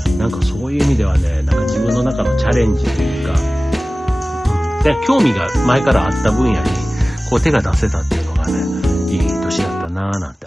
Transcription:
Already playing: D#5
0.05 D#2 F#3 C#4 F4, kick, closed hi-hat
0.30 closed hi-hat
0.42 kick, closed hi-hat
0.79 C#2, snare, closed hi-hat
1.15 kick, closed hi-hat
1.51 G#1 A3 C4 F#4 C5, kick
1.76 C#5
1.89 D#5
2.25 C2 C5
2.49 G#4
2.87 snare
2.98 C#2 B3 C#4 E4 G#4 D#5, kick, crash
3.22 closed hi-hat
3.35 E4, kick, closed hi-hat
3.72 D#2 F#4, snare, closed hi-hat
4.08 kick, open hi-hat
4.45 E2 G#4, closed hi-hat
4.81 A#4, kick, closed hi-hat
5.18 A#1 B4, snare, closed hi-hat
5.54 E3 B3 C#4 D#4 G#4 B4, kick, closed hi-hat
5.91 B1 F#3 B3 C#4 D#4 A4, kick, closed hi-hat
6.15 closed hi-hat
6.28 F#4, kick, closed hi-hat
6.64 A1, snare, closed hi-hat
7.01 kick, open hi-hat
7.37 C#2, kick, closed hi-hat
7.73 kick, closed hi-hat
8.11 D#2, snare, closed hi-hat
8.36 kick
8.47 F#3 B3 C#4 D#4 A4, closed hi-hat
8.83 E2 F#3 B3 C#4 E4 G#4, kick, closed hi-hat
9.08 closed hi-hat
9.18 D#4, kick, closed hi-hat
9.22 E4
9.57 F#2 F#4, snare, closed hi-hat

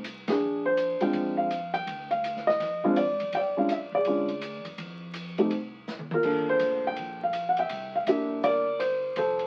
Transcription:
Already playing: C2
0.04 hi-hat pedal, ride
0.28 D4 G#4, snare, ride
0.40 A#1
0.66 C5
0.77 hi-hat pedal, ride
1.01 G#3 C4 D4 F4 G5, muted upright bass stroke, ride
1.13 F2, kick, ride
1.37 F5
1.51 hi-hat pedal, ride
1.74 G5, ride
1.87 D2, kick, ride
2.11 F5, ride
2.24 hi-hat pedal, ride
2.36 snare
2.47 D#5, snare
2.60 F2, kick, snare, ride
2.84 G#3 C4 D4 F4 F5, kick
2.96 D5, hi-hat pedal, ride
3.09 G#2
3.20 F#2, ride
3.33 B1 G5, kick, ride
3.37 D5
3.57 G#3 C#4 D4 F4 F5
3.69 E5, hi-hat pedal, ride
3.92 C2 D5
3.96 G#4
4.05 D2 G#3 C#4 D4 F4, kick, ride
4.28 ride
4.41 hi-hat pedal, ride
4.65 F#2, ride
4.78 F2, kick, ride
5.14 hi-hat pedal, ride
5.38 A3 C4 D#4 G4, ride
5.51 C2, kick, ride
5.88 snare, hi-hat pedal
5.99 mid tom
6.11 F4 A#4, mid tom
6.23 G1 A#3 D4 F4 A4, kick, crash
6.49 C5
6.59 F1, hi-hat pedal, ride
6.87 G5
6.96 A#1, kick, ride
7.23 F5
7.33 hi-hat pedal, ride
7.49 F#5
7.57 E5 G5, ride
7.69 C2, kick, ride
7.96 F5
8.07 B1 A#3 D4 E4 G4 E5, hi-hat pedal, ride
8.43 G1 A#4 D5, kick, ride
8.79 C5, hi-hat pedal, ride
9.16 F1 A4 C5, kick, ride
9.39 ride

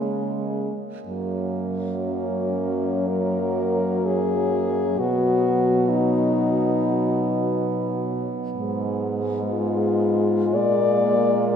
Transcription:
Already playing: C#3 G#3
0.02 G#3
1.07 F#2 F#3 A#3
2.04 C#4
3.08 A#4
4.06 G#4
4.99 B2 F#3 B3 F#4
5.89 D#4
8.57 G#2 G#3
9.50 F4
10.54 A#2 A#3 D5

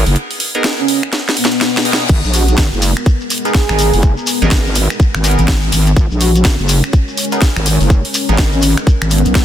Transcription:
0.06 F#1, open hi-hat
0.16 closed hi-hat
0.31 open hi-hat
0.40 open hi-hat
0.55 B3 D#4 G#4 A#4, closed hi-hat
0.64 snare, closed hi-hat
0.79 C#4
0.88 open hi-hat
1.03 finger snap, closed hi-hat
1.13 snare, closed hi-hat, reverse cymbal
1.29 snare
1.37 B3, open hi-hat
1.44 snare, closed hi-hat
1.52 closed hi-hat
1.61 snare, closed hi-hat
1.77 snare
1.85 B3 D#4 G#4 A#4, open hi-hat
1.93 snare
2.00 closed hi-hat
2.09 G#1 G#3 B3 A#4, kick, closed hi-hat, crash, shekere
2.24 A#1, shekere
2.34 F#4, open hi-hat, shekere
2.48 F#4, closed hi-hat, shekere
2.58 G#1, kick, snare, closed hi-hat, shekere
2.73 F#1, shekere
2.82 open hi-hat, shekere
2.97 finger snap, shekere
3.06 kick, closed hi-hat, shekere
3.21 shekere
3.30 open hi-hat, shekere
3.38 closed hi-hat
3.45 B3 D#4 G#4 A#4, closed hi-hat, shekere
3.54 kick, snare, closed hi-hat, shekere
3.69 G#1 B3 D#4 G#4 A#4, finger snap, shekere
3.79 open hi-hat, shekere
3.93 F#1, open hi-hat, shekere
4.02 kick, closed hi-hat, shekere
4.17 shekere
4.27 open hi-hat, shekere
4.42 G#1 B3 D#4 G#4 A#4, closed hi-hat, shekere
4.51 kick, snare, closed hi-hat, shekere
4.67 shekere
4.75 open hi-hat, shekere
4.90 finger snap, closed hi-hat, shekere
5.00 kick, closed hi-hat, shekere
5.15 G#1, finger snap, shekere
5.24 B3 D#4 G#4 A#4, open hi-hat, shekere
5.31 closed hi-hat
5.38 G#1, closed hi-hat, shekere
5.48 kick, snare, closed hi-hat, shekere
5.62 shekere
5.72 G#1, open hi-hat, shekere
5.87 closed hi-hat, shekere
5.96 G#1 C#4, kick, closed hi-hat, shekere
6.11 A#1, shekere
6.21 F#4, open hi-hat, shekere
6.35 F#4, closed hi-hat, shekere
6.45 G#1, kick, snare, closed hi-hat, shekere
6.59 F#1, shekere
6.69 open hi-hat, shekere
6.84 finger snap, shekere
6.93 kick, closed hi-hat, shekere
7.08 shekere
7.17 open hi-hat, shekere
7.25 closed hi-hat
7.32 B3 D#4 G#4 A#4, closed hi-hat, shekere
7.42 kick, snare, closed hi-hat, shekere
7.56 G#1, finger snap, shekere
7.66 open hi-hat, shekere
7.81 F#1, open hi-hat, shekere
7.90 kick, closed hi-hat, shekere
8.05 open hi-hat, shekere
8.14 open hi-hat, shekere
8.29 G#1 B3 D#4 G#4 A#4, closed hi-hat, shekere
8.38 kick, snare, closed hi-hat, shekere
8.53 C#4, shekere
8.62 open hi-hat, shekere
8.77 finger snap, shekere
8.87 kick, closed hi-hat, shekere
9.02 G#1, finger snap, shekere
9.11 B3, open hi-hat, shekere
9.18 closed hi-hat
9.25 B1, closed hi-hat, shekere
9.35 kick, snare, closed hi-hat, shekere

